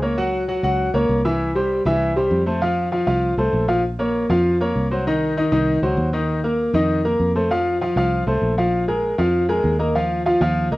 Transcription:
Already playing: fingered electric bass C#2
0.02 grand piano A#3 A#4 C#5
0.18 grand piano F#3 F#4 F#5
0.48 grand piano F#3 F#4 F#5
0.63 fingered electric bass C#2, grand piano F#3 F#4 F#5
0.94 fingered electric bass C#2, grand piano A#3 A#4 C#5
1.09 fingered electric bass C2
1.25 grand piano E3 E4 E5
1.55 grand piano G3 G4 C5
1.85 fingered electric bass C2, grand piano E3 E4 E5
2.16 grand piano G3 G4 C5
2.31 fingered electric bass F2
2.46 grand piano A3 A4 C5
2.62 grand piano F3 F4 F5
2.92 grand piano F3 F4 F5
3.07 fingered electric bass C2, grand piano F3 F4 F5
3.37 fingered electric bass C2, grand piano A3 A4 C5
3.53 fingered electric bass A#1
3.68 grand piano F3 F4 F5
3.99 grand piano A#3 A#4 C#5
4.29 fingered electric bass F2, grand piano F3 F4 F5
4.61 grand piano A#3 A#4 C#5
4.75 fingered electric bass C2
4.91 grand piano F#3 F#4 C5
5.07 grand piano D#3 D#4 D#5
5.37 grand piano D#3 D#4 D#5
5.52 fingered electric bass C2, grand piano D#3 D#4 D#5
5.82 fingered electric bass C#2, grand piano F#3 F#4 C5
5.97 fingered electric bass D#2
6.13 grand piano D#3 D#4 D#5
6.44 grand piano A#3 A#4
6.73 fingered electric bass F2, grand piano D#3 D#4 D#5
7.05 grand piano A#3 A#4
7.19 fingered electric bass F2
7.35 grand piano A3 A4 C5
7.51 grand piano F3 F4 F5
7.81 grand piano F3 F4 F5
7.96 fingered electric bass C2, grand piano F3 F4 F5
8.26 fingered electric bass C2, grand piano A3 A4 C5
8.41 fingered electric bass A#1
8.58 grand piano F3 F4 F5
8.88 grand piano G#3 G#4 A#4
9.18 fingered electric bass F2, grand piano F3 F4 F5
9.49 grand piano G#3 G#4 A#4
9.64 fingered electric bass D#2
9.79 grand piano A#3 A#4 D#5
9.95 grand piano F3 F4 F5
10.26 grand piano F3 F4 F5
10.41 fingered electric bass D#2, grand piano F3 F4 F5
10.71 fingered electric bass C#2, grand piano A#3 A#4 D#5

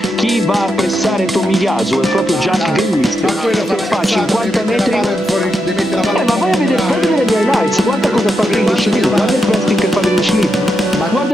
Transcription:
Already playing: string machine E4 E5
0.03 analog synth bass G2, tine electric piano G3 D4 F#4 B4, snare, closed hi-hat
0.18 analog synth bass G2, closed hi-hat
0.29 open hi-hat
0.43 closed hi-hat
0.54 snare, closed hi-hat
0.68 analog synth bass G2, closed hi-hat
0.78 analog synth bass C2, tine electric piano G3 C4 E4 B4, cross-stick, open hi-hat
0.93 analog synth bass G2, closed hi-hat
1.04 analog synth bass C3, snare, closed hi-hat
1.18 closed hi-hat
1.29 cross-stick, open hi-hat
1.43 analog synth bass G2, closed hi-hat
1.54 snare, closed hi-hat
1.68 closed hi-hat
1.79 analog synth bass G2, open hi-hat
1.93 analog synth bass C2, cross-stick, closed hi-hat
2.03 tine electric piano A3 D4 F#4 C5, trumpet section D5, snare, closed hi-hat
2.18 analog synth bass D2, closed hi-hat
2.29 open hi-hat
2.43 closed hi-hat
2.54 snare, closed hi-hat
2.68 analog synth bass D2, closed hi-hat
2.79 analog synth bass A1, cross-stick, open hi-hat
2.93 analog synth bass A1, closed hi-hat
3.03 tine electric piano G3 D4 E4 B4, snare, closed hi-hat
3.18 closed hi-hat
3.29 analog synth bass E2, cross-stick, open hi-hat
3.43 closed hi-hat
3.54 snare, closed hi-hat
3.68 closed hi-hat
3.79 analog synth bass E1, open hi-hat
3.93 cross-stick, closed hi-hat
4.03 tine electric piano G3 D4 F#4 B4, string machine E4 E5, snare, closed hi-hat
4.18 analog synth bass G2, closed hi-hat
4.29 snare, open hi-hat
4.43 closed hi-hat
4.54 snare, closed hi-hat
4.68 analog synth bass G2, closed hi-hat
4.78 analog synth bass C2, tine electric piano G3 C4 E4 B4, snare, open hi-hat
4.93 analog synth bass G2, closed hi-hat
5.03 analog synth bass C3, tine electric piano G3 D4 F#4 B4, snare, closed hi-hat
5.18 closed hi-hat
5.29 snare, open hi-hat
5.43 analog synth bass G2, closed hi-hat
5.54 snare, closed hi-hat
5.68 closed hi-hat
5.78 analog synth bass G2, tine electric piano G3 C4 E4 B4, snare, open hi-hat
5.93 analog synth bass C2, closed hi-hat
6.03 tine electric piano F#3 D4 F#4 B4, trumpet section D5, snare, closed hi-hat
6.18 analog synth bass D2, closed hi-hat
6.28 snare, open hi-hat
6.43 closed hi-hat
6.54 snare, closed hi-hat
6.68 analog synth bass D2, closed hi-hat
6.78 analog synth bass A1, tine electric piano F#3 C4 E4 B4, snare, open hi-hat
6.93 analog synth bass A1, closed hi-hat
7.03 tine electric piano G3 D4 F#4 B4, snare, closed hi-hat
7.18 closed hi-hat
7.28 analog synth bass E2, trumpet section A4, snare, open hi-hat
7.43 closed hi-hat
7.54 snare, closed hi-hat
7.68 closed hi-hat
7.78 analog synth bass E1, tine electric piano G3 B3 E4 B4, snare, open hi-hat
7.93 closed hi-hat
8.03 tine electric piano G3 D4 F#4 B4, snare, closed hi-hat
8.18 analog synth bass G2, snare, closed hi-hat
8.29 snare, open hi-hat
8.43 snare, closed hi-hat
8.53 tine electric piano G3 D4 F#4 B4, snare, closed hi-hat
8.68 analog synth bass G2, snare, closed hi-hat
8.78 analog synth bass C2, snare, open hi-hat
8.93 analog synth bass G2, snare, closed hi-hat
9.03 analog synth bass C3, tine electric piano G3 D4 F#4 B4, snare, closed hi-hat
9.18 snare, closed hi-hat
9.29 snare, open hi-hat
9.43 analog synth bass G2, snare, closed hi-hat
9.53 tine electric piano G3 D4 F#4 B4, snare, closed hi-hat
9.68 snare, closed hi-hat
9.79 analog synth bass G2, snare, open hi-hat
9.93 analog synth bass C2, snare, closed hi-hat
10.03 tine electric piano F#3 D4 F#4 B4, trumpet section D5, snare, closed hi-hat
10.18 analog synth bass D2, snare, closed hi-hat
10.28 tine electric piano F#3 D4 F#4 B4, snare, open hi-hat
10.43 snare, closed hi-hat
10.53 tine electric piano F#3 D4 F#4 B4, snare, closed hi-hat
10.68 analog synth bass D2, snare, closed hi-hat
10.78 tine electric piano F#3 D4 F#4 B4, snare, open hi-hat
10.93 analog synth bass A1, snare, closed hi-hat

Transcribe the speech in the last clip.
Chi va a pressare Tomiyasu è proprio ah, Jack Grillis che fa 50 metri. Fuori, eh, ma vai a, vedere, vai vedere, gli highlights. Guarda cosa fa Grillis lì. Guarda il pressing che fa Grillis lì. Guarda